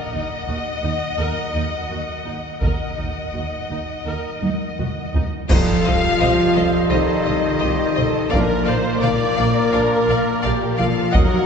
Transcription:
Already playing: F#3 D#4 D#5 F#5
0.13 D#2 D#4
0.47 D#2 F#4
0.82 D#2 D#4
1.18 D#2 A#4
1.54 D#2 D#4
1.89 D#2 F#4
2.25 D#2 D#4
2.60 D#2 F#3 D#4 A#4 D#5 F#5, taiko
2.97 D#2 D#4
3.34 D#2 F#4
3.69 D#2 D#4
4.05 D#2 A#4
4.42 D#2 D#4, taiko high
4.78 D#2 F#4, taiko mid
5.14 D#2 D#4, taiko low
5.48 C2 F3 G3 D#4 F4 G4 A4 C5 D#5 F5, concert bass drum, taiko, crash, impact
5.84 C2 C5 D#5
6.20 C2 G4 C5 D#5, taiko mid
6.55 C2 A4 C5 D#5
6.90 C2 D#3 G3 D#4 C5 D#5
7.26 C2 C5 D#5
7.59 C2 G4 C5 D#5
7.95 C2 A4 C5 D#5, taiko mid
8.29 A#2 F3 A#3 D4 F4 A#4 D5 F5, taiko
8.34 A#1
8.65 A#1 C5 D5 F5
9.01 A#1 D5 F5, taiko mid
9.36 A#1 D5 F5
9.72 A#1 F3 D4 A#4 D5 F5
10.08 A#1 D5 F5
10.42 A#1 G4 D5 F5
10.77 A#1 F3 F4 A4 D5 F5, taiko mid
11.11 D#2 F#3 A#3 D#4 F#4 A#4 D#5 F#5, taiko

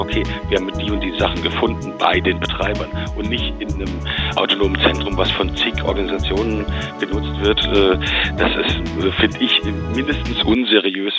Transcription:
Already playing: G#3 D#4 E4 G#4 B4 D#5 B5
0.12 B1, high conga, cabasa
0.25 snare, cabasa
0.43 E2, kick
0.55 G#3 D#4 E4 B4, cabasa
0.75 E2, cabasa
0.85 G#3 D#4 E4 D#5, kick, cabasa
1.19 E2, kick, low conga, cabasa
1.36 snare, cabasa
1.51 cabasa
1.67 E2, high conga
1.81 low conga, cabasa
2.00 cabasa
2.13 E2, cabasa
2.44 kick, cabasa
2.60 B1 G#3 D#4 E4 D#5, high conga, cabasa
2.75 snare, cabasa
2.93 E2
3.07 kick, cabasa
3.24 E2, high conga, cabasa
3.36 A3 D4 F#4 A4 F#5 C#6, kick, cabasa
3.40 C#5
3.69 D2, kick, low conga, cabasa
3.86 snare, cabasa
4.01 cabasa
4.18 D2, high conga
4.32 low conga, cabasa
4.50 cabasa
4.63 D2, cabasa
4.92 A3 D4 F#4 C#5, cabasa
5.12 A1, high conga, cabasa
5.25 snare, cabasa
5.43 D2, kick
5.55 A3 D4 F#4 C#5, cabasa
5.74 D2, cabasa
5.85 A3 D4 F#4 E5, kick, cabasa
6.19 D2, kick, low conga, cabasa
6.37 snare, cabasa
6.50 cabasa
6.68 D2, high conga
6.81 low conga, cabasa
6.99 cabasa
7.13 D2, cabasa
7.44 kick, cabasa
7.59 A1 A3 D4 F#4 E5, high conga, cabasa
7.75 snare, cabasa
7.94 D2
8.07 kick, cabasa
8.24 D2, high conga, cabasa
8.35 G#3 E4 B4 D#5 G#5 D#6, kick, cabasa
8.40 E4
8.68 E2, kick, low conga, cabasa
8.86 snare, cabasa
9.00 F#4, mid tom, cabasa
9.18 E2, high conga
9.31 G#4, low conga, cabasa
9.49 cabasa
9.63 E2, cabasa
9.80 mid tom
9.92 G#3 D#4 E4 B4, cabasa
10.11 B1, high conga, cabasa
10.25 snare, cabasa
10.43 E2, kick

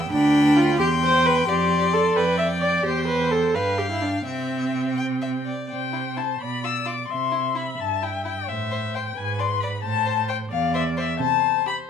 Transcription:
0.00 G5 E6
0.11 D2 D4 G5 B5
0.56 F4
0.78 E2 G4 G5 C6
1.04 C5
1.26 B4
1.47 F2 G4 D5 C6
1.94 A4
2.16 F2 B4 D5 G5
2.38 E5
2.61 D5
2.83 E2 G4 C5 G5
3.08 B4
3.31 A4
3.55 G2 B4 F5 G5
3.78 G4
3.91 E4
4.02 D4
4.25 C3 C4 E5 G5
4.97 G5
5.22 E5
5.46 D5
5.69 C3 C5 G5
5.93 E4
6.17 E4 A5
6.41 B2 D5 B5
6.64 F4 E6
6.86 F4 D6
7.09 C3 E5 C6
7.31 E4
7.55 E4 B5
7.79 G2 A5
8.02 E4 G5
8.25 E4 G5
8.48 A2 C5 E5
8.71 C5
8.94 C5 G5
9.16 G#2 B4 G#5
9.39 D5 C6
9.60 D5 B5
9.83 A2 C5 A5
10.06 C5
10.28 C5 G5
10.51 E2 D5 F5
10.74 C5 E5
10.97 C5 E5
11.19 C3 C5 A5
11.66 G4 B5

